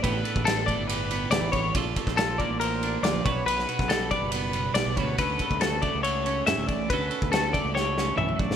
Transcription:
<<
  \new Staff \with { instrumentName = "Clean electric guitar" } { \time 4/4 \key d \major \tempo 4 = 140 b'4 a'8 d''8 b'4 d''8 cis''8 | r4 a'8 d''8 bes'4 d''8 cis''8 | b'4 a'8 d''8 b'4 d''8 cis''8 | b'4 a'8 d''8 cis''4 e''8 d''8 |
b'4 a'8 d''8 cis''4 e''8 d''8 | }
  \new Staff \with { instrumentName = "Clean electric guitar" } { \time 4/4 \key d \major << { <b d' g'>8 a'8 d'4 g'8 b4. | <d' f' a'>8 a'8 f'4 c''8 d'4 <b fis' b'>8 | b'8 fis'4 b'8 b4. <b fis' b'>8 | <cis' fis' a'>8 a'8 fis'4 a'8 cis'4. |
<cis' fis' a'>8 a'8 fis'4 g'16 a'16 cis'4. | } \\ { a,4. a4. e4 | r4. bes4. f8 b,8~ | b,4 g4. b,4 b,8 | r4. a4. a,4 |
r4. a4. e8 fis8 | } >> }
  \new Staff \with { instrumentName = "Fingered electric bass" } { \clef bass \time 4/4 \key d \major a,,8 r16 a,,4 g,,4~ g,,16 d,16 a,,16 a,,8 | bes,,8 r16 bes,,4 a,,4~ a,,16 d,16 bes,,16 b,,8 | b,,8 r16 b,,4 fis,,4~ fis,,16 b,,16 b,,16 d,8 | d,8 r16 d,4 cis,4~ cis,16 fis,16 d,16 a,,8 |
d,8 r16 d,4 cis,4~ cis,16 b,,8 a,,8 | }
  \new DrumStaff \with { instrumentName = "Drums" } \drummode { \time 4/4 <bd cymr>8 cymr16 bd16 <cymr sn>8 <bd cymr>8 cymr8 cymr8 <cymr sn>8 <bd cymr>8 | <bd cymr>8 <bd cymr>16 <bd sn>16 <cymr sn>8 <bd cymr>8 cymr8 cymr8 <cymr sn>8 <bd cymr>8 | cymr16 sn16 cymr16 <bd sn>16 <cymr sn>8 <bd cymr>8 cymr8 cymr8 <cymr sn>8 <bd cymr>8 | <bd cymr>8 <bd cymr>16 bd16 <cymr sn>8 <bd cymr>8 cymr8 cymr8 <cymr sn>8 <bd cymr>8 |
<bd cymr>8 cymr16 bd16 <cymr sn>8 <bd cymr>8 sn8 sn8 toml16 toml16 bd16 sn16 | }
>>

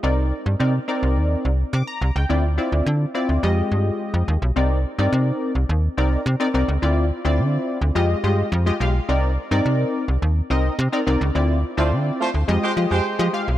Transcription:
<<
  \new Staff \with { instrumentName = "Horn section" } { \time 4/4 \key c \minor \tempo 4 = 106 r1 | r1 | r1 | r1 |
r1 | r8. <a f' c''>16 r8 <a f' c''>16 r8 <aes g' c''>16 r16 <aes g' c''>8. r8 | }
  \new Staff \with { instrumentName = "Analog polysynth" } { \time 4/4 \key c \minor << { r2. d'''16 bes''8 g''16~ | g''16 r2. r8. | r1 | r1 |
r1 | r1 | } \\ { <c' ees' bes' d''>8 r8 <c' ees' bes' d''>16 r16 <c' ees' bes' d''>4 r4. | <c' e' f' d''>16 r16 <c' e' f' d''>8 r8 <c' e' f' d''>8 <aes f' g' ees''>4. r8 | <c' ees' bes' d''>8 r16 <c' ees' bes' d''>4 r8. <c' ees' bes' d''>8 r16 <c' ees' bes' d''>16 <c' ees' bes' d''>16 r16 | <c' e' f' d''>8 r16 <c' e' f' d''>4 r16 <aes f' g' ees''>8 <aes f' g' ees''>8 r16 <aes f' g' ees''>16 <aes f' g' f''>16 r16 |
<c' ees' bes' d''>8 r16 <c' ees' bes' d''>4 r8. <c' ees' bes' ees''>8 r16 <c' ees' bes' d''>16 <c' ees' bes' d''>16 r16 | <c' e' f' d''>8 r16 <c' e' f' d''>4 r16 <aes f' g' ees''>8 <aes f' g' ees''>8 r16 <aes f' g' ees''>16 <aes f' g' f''>16 r16 | } >> }
  \new Staff \with { instrumentName = "FM bass" } { \clef bass \time 4/4 \key c \minor c,8. g,16 c8 r16 c,16 ees,8 c,8 c16 r16 c,16 des,16 | d,8. d,16 d8 r16 d,16 f,8 g,8 r16 f,16 ees,16 b,,16 | c,8. g,16 c8 r16 c,16 ees,8 c,8 c16 r16 c,16 des,16 | d,8. d,16 d8 r16 d,16 f,8 g,8 f,8 b,,8 |
c,8. g,16 c8 r16 c,16 ees,8 c,8 c16 r16 c,16 des,16 | d,8. d,16 d8 r16 d,16 f,16 r16 f16 f,16 r16 f16 r16 b,,16 | }
>>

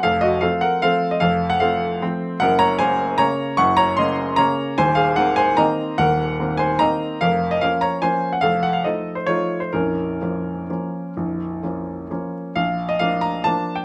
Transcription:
<<
  \new Staff \with { instrumentName = "Grand piano" } { \time 3/4 \key bes \minor \tempo 4 = 147 <a' f''>8 <ges' ees''>8 <a' f''>8 <bes' ges''>8 <a' f''>8. ees''16 | <a' f''>8. ges''16 <a' f''>4 r4 | <bes' ges''>8 <des'' bes''>8 <c'' aes''>4 <des'' bes''>4 | <ges'' des'''>8 <des'' bes''>8 <ees'' c'''>4 <des'' bes''>4 |
<c'' aes''>8 <aes' f''>8 <bes' ges''>8 <c'' aes''>8 <ees'' bes''>4 | <bes' ges''>4. <c'' aes''>8 <ees'' bes''>4 | <bes' f''>8. ees''16 <bes' f''>8 <des'' bes''>8 <c'' aes''>8. ges''16 | <a' f''>8 ges''16 f''16 <a' ees''>8. c''16 <f' des''>8. c''16 |
<des' bes'>2.~ | <des' bes'>2~ <des' bes'>8 r8 | \key bes \major f''8. ees''16 f''8 bes''8 a''8. g''16 | }
  \new Staff \with { instrumentName = "Grand piano" } { \clef bass \time 3/4 \key bes \minor <f,, f,>4 <f a c'>4 <f a c'>4 | <f,, f,>4 <f a c'>4 <f a c'>4 | <ges,, ges,>4 <des bes>4 <des bes>4 | <ges,, ges,>4 <des bes>4 <des bes>4 |
<ees,, ees,>4 <ees bes c'>4 <ees bes c'>4 | <ees,, ees,>4 <ees bes c'>4 <ees bes c'>4 | <f,, f,>4 <f bes des'>4 <f bes des'>4 | <f,, f,>4 <f a ees'>4 <f a ees'>4 |
<bes,,, bes,,>4 <f bes des'>4 <f bes des'>4 | <bes,,, bes,,>4 <f bes des'>4 <f bes des'>4 | \key bes \major bes,,4 <f bes d'>4 <f bes d'>4 | }
>>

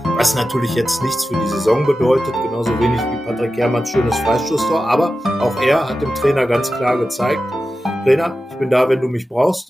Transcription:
<<
  \new Staff \with { instrumentName = "Grand piano" } { \time 2/4 \key c \major \tempo 4 = 92 <c'' c'''>16 <a' a''>16 <b' b''>16 <c'' c'''>8 <b' b''>16 <c'' c'''>8 | <c'' c'''>16 <d'' d'''>16 <c'' c'''>16 <b' b''>8 <c'' c'''>16 <a' a''>8 | <b' b''>16 <a' a''>16 <fis' fis''>4 <fis' fis''>8~ | <fis' fis''>16 <g' g''>16 <a' a''>8 <c'' c'''>4 |
<d'' d'''>16 <b' b''>16 <c'' c'''>16 <d'' d'''>8 <c'' c'''>16 <d'' d'''>8 | <d'' d'''>16 <e'' e'''>16 <d'' d'''>8 <c'' c'''>16 <b' b''>16 <a' a''>8 | <g' g''>2 | }
  \new Staff \with { instrumentName = "Grand piano" } { \time 2/4 \key c \major e,8 <g c' g'>8 e,8 <g c' g'>8 | e,8 <g c' g'>8 e,8 <g c' g'>8 | d,8 <a c' d'>8 a,8 <a c' d'>8 | d,8 <a c' d'>8 a,8 <a c' d'>8 |
g,8 <g b f'>8 d,8 <g b f'>8 | c8 <g c' e'>8 g,8 <g c' e'>8 | g,8 <g c' e'>8 c8 <g c' e'>8 | }
>>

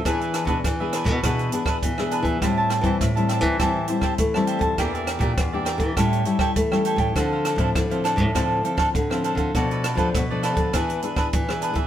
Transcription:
<<
  \new Staff \with { instrumentName = "Cavaquinho" } { \time 4/4 \key e \phrygian \tempo 4 = 101 <d' gis' b' e''>16 <gis' b' e''>16 <d' gis' b' e''>16 <d' gis' b' e''>16 r16 <gis' b' e''>16 <d' gis' b' e''>8 <d' gis' b' e''>8 <d' gis' b' e''>16 <d' gis' b' e''>16 r16 <gis' b' e''>16 <d' gis' b' e''>16 <gis' b' e''>16 | <g' c'' e'' a''>16 <c'' e'' a''>16 <g' c'' e'' a''>16 <g' c'' e'' a''>16 r16 <c'' e'' a''>16 <g' c'' e'' a''>8 <g' c'' e'' a''>8 <g' c'' e'' a''>16 <g' c'' e'' a''>16 r16 <c'' e'' a''>16 <g' c'' e'' a''>16 <c'' e'' a''>16 | <g' bes' d'' e''>16 <bes' d'' e''>16 <g' bes' d'' e''>16 <g' bes' d'' e''>16 r16 <bes' d'' e''>16 <g' bes' d'' e''>8 <g' a' cis'' g''>8 <g' a' cis'' g''>16 <g' a' cis'' g''>16 r16 <a' cis'' g''>16 <g' a' cis'' g''>16 <a' cis'' g''>16 | <d' a' c'' f''>16 <a' c'' f''>16 <d' a' c'' f''>16 <d' a' c'' f''>16 r16 <a' c'' f''>16 <d' a' c'' f''>8 <d' a' c'' f''>8 <d' a' c'' f''>16 <d' a' c'' f''>16 r16 <a' c'' f''>16 <d' a' c'' f''>16 <a' c'' f''>16 |
<f' a' b' d''>16 <a' b' d''>16 <f' a' b' d''>16 <f' a' b' d''>16 r16 <a' b' d''>16 <f' a' b' d''>8 <d' gis' b' e''>8 <d' gis' b' e''>16 <d' gis' b' e''>16 r16 <gis' b' e''>16 <d' gis' b' e''>16 <gis' b' e''>16 | }
  \new Staff \with { instrumentName = "Nylon-string guitar" } { \time 4/4 \key e \phrygian << { <b d' gis'>8. <b d' gis'>8 <b d' gis'>8. <b d' gis'>8 <b d' gis'>8. <b d' gis'>8. | <g c' e'>8. <g c' e'>8 <g c' e'>8. <g c' e'>16 r16 <g c' e'>8 r16 <g c' e'>8. | <bes d' g'>8. <bes d' g'>8 <bes d' g'>8. <g cis' e'>8 <g cis' e'>8 r16 <g cis' e'>8. | <f c' e'>8. <f c' e'>8 <f c' e'>8. <f c' e'>8 <f c' e'>8 r16 <f c' e'>8. |
<f a d'>8 r16 <f a d'>8 <f a d'>8. <b d' gis'>16 r16 <b d' gis'>8. <b d' gis'>8. | } \\ { e4 b,4 e4 b,4 | a,4 e4 a,4 e4 | e4 e4 a,4 e4 | d4 a,4 d4 a,4 |
b,4 b,4 e4 b,4 | } >> }
  \new Staff \with { instrumentName = "Nylon-string guitar" } { \clef bass \time 4/4 \key e \phrygian e8. b,16 e8. b,16 b,8 r8 e8. e16 | a,8. e16 a,8. e16 e8 r8 a8. f,16 | e,8. bes,16 e,8. e16 a,8 r8 a8. a,16 | d8. a,16 d8. a,16 a,8 r8 d8. d16 |
b,8. f16 b,8. d16 e8 r8 e8. e16 | }
  \new DrumStaff \with { instrumentName = "Drums" } \drummode { \time 4/4 <hh bd ss>16 hh16 <hh ss>16 <hh bd>16 <hh bd ss>8 <hh ss>16 <hh bd>16 <hh bd ss>16 hh16 hh16 <bd ss>16 <hh bd>16 ss16 hh16 <hh bd>16 | <hh bd ss>8 <hh ss>16 <hh bd>16 <hh bd ss>16 hh16 <hh ss>16 <hh bd>16 <hh bd ss>8 hh16 <bd ss>16 <hh bd>16 ss16 hh16 <hh bd>16 | <hh bd ss>16 hh16 <hh ss>16 <hh bd>16 <hh bd ss>8 <hh ss>16 <hh bd>16 <hh bd ss>16 hh16 hh16 <bd ss>16 <hh bd>16 ss16 hh16 <hh bd>16 | <hh bd ss>8 <hh ss>16 <hh bd>16 <hh bd ss>16 hh16 <hh ss>16 <hh bd>16 <hh bd ss>8 hh16 <bd ss>16 <hh bd>16 ss16 hh16 <hh bd>16 |
<hh bd ss>16 hh16 <hh ss>16 <hh bd>16 <hh bd ss>8 <hh ss>16 <hh bd>16 <hh bd ss>16 hh16 hh16 <bd ss>16 <hh bd>16 ss16 hh16 <hh bd>16 | }
>>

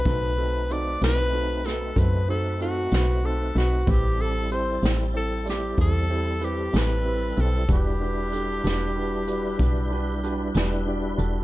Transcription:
<<
  \new Staff \with { instrumentName = "Tenor saxophone" } { \time 12/8 \key e \minor \tempo 4. = 63 b'4 d''8 b'4 a'8 b'8 a'8 fis'4 a'8 fis'8 | g'8 a'8 c''8 r8 a'8 g'8 a'4 g'8 b'4 a'8 | g'1~ g'4 r4 | }
  \new Staff \with { instrumentName = "Grand piano" } { \time 12/8 \key e \minor <c' dis' fis' a'>8 <c' dis' fis' a'>8 <c' dis' fis' a'>8 <c' dis' fis' b'>8 <c' dis' fis' a'>8 <c' dis' fis' b'>8 <c' dis' fis' a'>8 <c' dis' fis' c''>8 <c' dis' fis' a'>8 <c' dis' fis' b'>8 <c' dis' fis' a'>8 <c' dis' fis' b'>8 | <c' e' g' b'>8 <c' e' g' a'>8 <c' e' g' c''>8 <c' e' g' c''>8 <c' e' g' c''>8 <c' e' g' d''>8 <c' e' g' a'>8 <c' e' g' c''>8 <c' e' g' b'>8 <c' e' g' a'>8 <c' e' g' b'>8 <c' e' g' b'>8 | <d' fis' g' b'>8 <d' fis' g' b'>8 <d' fis' g' a'>8 <d' fis' g' b'>8 <d' fis' g' b'>8 <d' fis' g' b'>8 <d' fis' g' b'>8 <d' fis' g' b'>8 <d' fis' g' b'>8 <d' fis' g' b'>8 <d' fis' g' d''>8 <d' fis' g' a'>8 | }
  \new Staff \with { instrumentName = "Tonewheel organ" } { \time 12/8 \key e \minor <a c' dis' b'>1. | <g c' e' a'>1. | <g d' e' b'>1. | }
  \new Staff \with { instrumentName = "FM bass" } { \clef bass \time 12/8 \key e \minor b,,4. b,,4. fis,4. b,,4 b,,8 | a,,4. a,,4. e,4. a,,4 b,,8 | e,,4. e,,4. b,,4. e,,4 e,,8 | }
  \new DrumStaff \with { instrumentName = "Drums" } \drummode { \time 12/8 <hh bd>4 hh8 <hh sn>4 <hh sn>8 <hh bd>4 hh8 <hh sn>4 <hh sn>8 | <hh bd>4 hh8 <hh sn>4 <hh sn>8 <hh bd>4 hh8 <hh sn>4 hh8 | <hh bd>4 hh8 <hh sn>4 hh8 <hh bd>4 hh8 <hh sn>4 hh8 | }
>>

